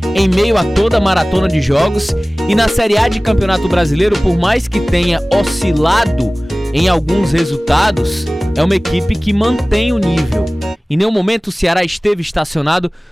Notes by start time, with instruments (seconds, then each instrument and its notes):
Already playing: fm bass D#2
0.02 marimba A#3 D#4 F#4 A#4, steel-string acoustic guitar D#4 F#4 A#4, closed hi-hat, shaker
0.17 fm bass C2, kick, cross-stick, shaker
0.32 soft synth lead C#5, snare, closed hi-hat, shaker
0.47 shaker
0.61 fm bass C#2, marimba A#3 D#4 F#4 A#4, steel-string acoustic guitar D#4 F#4 A#4, closed hi-hat, shaker
0.76 cross-stick, snare, shaker
0.91 fm bass D#2, marimba A#3 D#4 F#4 A#4, soft synth lead D#5, kick, closed hi-hat, shaker
1.06 closed hi-hat, shaker
1.20 steel-string acoustic guitar D#4 F#4 A#4, soft synth lead C#5, closed hi-hat, shaker
1.35 fm bass D#2, marimba A#3 D#4 F#4 A#4, soft synth lead D#5, kick, shaker
1.50 closed hi-hat, shaker
1.65 closed hi-hat, shaker
1.79 fm bass C#2, steel-string acoustic guitar D#4 F#4 A#4, soft synth lead G#4, closed hi-hat, shaker
1.94 shaker
2.09 fm bass D#2, soft synth lead A#4, kick, closed hi-hat, shaker
2.23 closed hi-hat, shaker
2.38 marimba A#3 D#4 F#4 A#4, steel-string acoustic guitar D#4 F#4 A#4, closed hi-hat, shaker
2.53 fm bass D#2, soft synth lead G#4, cross-stick, shaker
2.67 soft synth lead A#4, cross-stick, snare, closed hi-hat, shaker
2.82 shaker
2.96 fm bass G#1, marimba A#3 D#4 F#4 A#4, steel-string acoustic guitar D#4 F#4 A#4, soft synth lead G#4, kick, closed hi-hat, shaker
3.12 snare, shaker
3.26 fm bass A#1, marimba A#3 C#4 F4 A#4, soft synth lead A#4, kick, closed hi-hat, shaker
3.41 closed hi-hat, shaker
3.55 steel-string acoustic guitar C#4 F4 A#4, soft synth lead G#4, closed hi-hat, shaker
3.70 fm bass A#1, marimba A#3 C#4 F4 A#4, soft synth lead A#4, kick, shaker
3.85 closed hi-hat, shaker
4.00 closed hi-hat, shaker
4.14 fm bass C2, steel-string acoustic guitar C#4 F4 A#4, soft synth lead A#4, cross-stick, snare, closed hi-hat, shaker
4.29 shaker
4.44 fm bass A#1, closed hi-hat, shaker
4.59 closed hi-hat, shaker
4.73 marimba A#3 C#4 F4 A#4, steel-string acoustic guitar C#4 F4 A#4, closed hi-hat, shaker
4.88 fm bass F#1, kick, cross-stick, shaker
5.03 soft synth lead C#5, snare, closed hi-hat, shaker
5.18 shaker
5.32 fm bass G#1, marimba A#3 C#4 F4 A#4, steel-string acoustic guitar C#4 F4 A#4, closed hi-hat, shaker
5.47 cross-stick, snare, shaker
5.61 fm bass A#1, marimba A#3 C#4 F4 A#4, soft synth lead D#5, kick, closed hi-hat, shaker
5.76 closed hi-hat, shaker
5.91 steel-string acoustic guitar C#4 F4 A#4, soft synth lead C#5, closed hi-hat, shaker
6.06 fm bass A#1, marimba A#3 C#4 F4 A#4, soft synth lead D#5, kick, shaker
6.20 closed hi-hat, shaker
6.35 shaker
6.50 fm bass G#1, steel-string acoustic guitar C#4 F4 A#4, soft synth lead G#4, closed hi-hat, shaker
6.65 shaker
6.79 fm bass A#1, soft synth lead A#4, kick, closed hi-hat, shaker
6.94 closed hi-hat, shaker
7.08 marimba A#3 C#4 F4 A#4, steel-string acoustic guitar C#4 F4 A#4, soft synth lead G#4, closed hi-hat, shaker
7.23 fm bass A#1, cross-stick, shaker
7.38 soft synth lead A#4, cross-stick, snare, closed hi-hat, shaker
7.53 closed hi-hat, shaker
7.67 fm bass C#2, marimba A#3 C#4 F4 A#4, steel-string acoustic guitar C#4 F4 A#4, kick, closed hi-hat, shaker
7.82 snare, shaker
7.97 fm bass D#2, marimba A#3 D#4 F#4 A#4, soft synth lead A#4, kick, closed hi-hat, shaker
8.12 closed hi-hat, shaker
8.26 steel-string acoustic guitar D#4 F#4 A#4, soft synth lead G#4, closed hi-hat, shaker
8.41 fm bass D#2, marimba A#3 D#4 F#4 A#4, soft synth lead A#4, kick, shaker
8.56 closed hi-hat, shaker
8.70 closed hi-hat, shaker
8.85 fm bass F2, steel-string acoustic guitar D#4 F#4 A#4, soft synth lead A#4, cross-stick, snare, closed hi-hat, shaker
9.00 shaker
9.14 fm bass D#2, closed hi-hat, shaker
9.29 closed hi-hat, shaker
9.44 marimba A#3 D#4 F#4 A#4, steel-string acoustic guitar D#4 F#4 A#4, closed hi-hat, shaker
9.59 fm bass C2, kick, cross-stick, shaker
9.73 soft synth lead C#5, snare, closed hi-hat, shaker
9.88 shaker
10.02 fm bass C#2, marimba A#3 D#4 F#4 A#4, steel-string acoustic guitar D#4 F#4 A#4, closed hi-hat, shaker
10.17 cross-stick, snare, shaker
10.32 fm bass D#2, marimba A#3 D#4 F#4 A#4, soft synth lead D#5, kick, closed hi-hat, shaker
10.47 closed hi-hat, shaker
10.61 steel-string acoustic guitar D#4 F#4 A#4, soft synth lead C#5, closed hi-hat, shaker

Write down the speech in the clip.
em meio a toda a maratona de jogos e na Série A de Campeonato Brasileiro, por mais que tenha oscilado em alguns resultados, é uma equipe que mantém o nível. Em nenhum momento o Ceará esteve estacionado